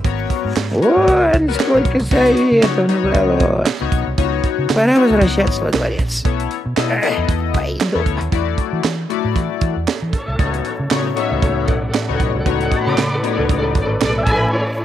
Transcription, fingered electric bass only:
X:1
M:4/4
L:1/16
Q:"Swing 16ths" 1/4=116
K:C#m
V:1 name="Fingered electric bass" clef=bass
G,,,2 z G,, G,,2 z G,, C,,2 C,,2 z ^A,,, B,,, ^B,,, | C,,2 z C, C,2 z C,, C,,2 B,,,2 z C,, B,,, ^B,,, | C,,2 z C, C,2 z C,, C,,2 G,,,2 B,,,2 ^A,,,2 | B,,,2 z B,, B,,2 z E,, E,,2 C,,2 z E,, =D,, ^D,, |
E,,2 z E, E,2 z A,, E, z E, E,, z E, z ^B,,, | C,,2 z C, C,2 z C,, C,,2 B,,,2 z C,, B,,, ^B,,, | C,,2 z C, C,2 z C,, C,,2 G,,,2 B,,,2 ^A,,,2 |]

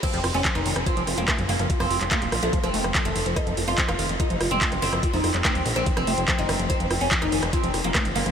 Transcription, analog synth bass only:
X:1
M:4/4
L:1/16
Q:1/4=144
K:none
V:1 name="Analog synth bass" clef=bass
z F,,, F,,, F,,, z F,,, F,,, F,,, z F,,, F,,, F,,, z _G,,, G,,, G,,, | z F,,, F,,, F,,, z _E,,, _B,,, B,,, z F,,, F,,, F,,, z F,,, F,,, F,,, | z F,,, F,,, F,,, z F,,, F,,, F,,, z F,,, F,,, F,,, z _G,,, G,,, G,,, | z F,,, F,,, F,,, z _E,,, _B,,, B,,, z F,,, F,,, F,,, z _G,,, G,,, G,,, |
z F,,, F,,, F,,, z F,,, F,,, F,,, z F,,, F,,, F,,, z _G,,, G,,, G,,, |]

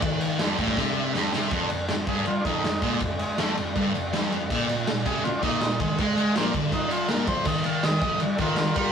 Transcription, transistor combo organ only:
X:1
M:4/4
L:1/8
Q:1/4=161
K:F
V:1 name="Transistor combo organ"
z8 | [K:Bb] z3 _A F [DE]2 _A, | z _A, =A, z4 z | z3 _A F [DE]2 _A, |
z _A, [F,B,] z E F B c | e f e2 z [FAB] [FB] [FB] |]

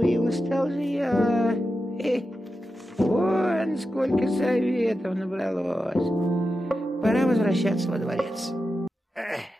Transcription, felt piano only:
X:1
M:4/4
L:1/8
Q:"Swing 16ths" 1/4=81
K:Gmix
V:1 name="Felt piano"
[F,CDEA]3 [G,A,_B,DFA]4- [G,A,B,DFA] | [G,B,CE^GA]3 [^F,=G,B,DE^F]4- [F,G,B,DEF] | [F,CDEA]3 [G,_B,DFA]4- [G,B,DFA] |]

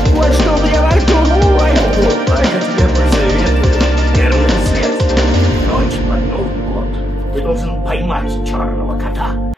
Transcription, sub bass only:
X:1
M:4/4
L:1/16
Q:"Swing 16ths" 1/4=176
K:Gm
V:1 name="Sub bass" clef=bass
C,,4 G,,,2 G,,,2 C,,2 C,,6- | C,,4 G,,,2 G,,,2 z3 C,, z4 | C,,4 G,,,2 G,,,2 C,,2 C,,6- | C,,4 G,,,2 G,,,2 z3 C,,3 F,,2 |
G,,,16- | G,,,16- | G,,,16 |]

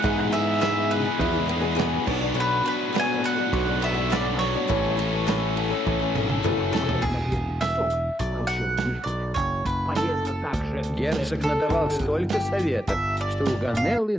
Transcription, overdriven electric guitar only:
X:1
M:4/4
L:1/16
Q:1/4=103
K:Emix
V:1 name="Overdriven electric guitar"
[E,,B,,E,G,B,G]2 [E,G,B,G] [E,G,B,G] [E,,B,,E,G,B,G] [E,G,B,G] [E,G,B,G] [E,G,B,G]3 [E,G,B,G] [E,G,B,G] [E,,B,,E,G,B,G]2 [B,,F,B,DF] [B,DF] | [B,,F,B,DF]2 [F,B,DF] [B,DF] [B,,F,B,DF] [B,DF] [F,B,DF] [B,DF]3 [F,B,DF] [B,DF] [B,,F,B,DF]2 [F,B,DF] [B,DF] | [A,,E,A,CA]2 [E,A,CA] [A,CA] [A,,E,A,CA] [A,CA] [E,A,CA] [A,CA]3 [E,A,CA] [A,CA] [A,,E,A,CA]2 [E,A,CA] [A,CA] | z16 |
z16 | z16 |]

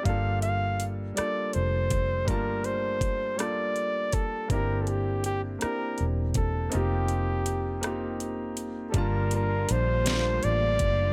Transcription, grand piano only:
X:1
M:6/8
L:1/8
Q:3/8=54
K:Gm
V:1 name="Grand piano"
[G,B,DFA]3 [G,B,DFA]3 | [G,A,B,DFa]3 [G,B,DFA]3 | [B,CD=EG]3 [B,CDEG]3 | [B,CEFG]3 [B,CEFG]3 |
[G,B,DFa]3 [G,A,B,DFc]3 |]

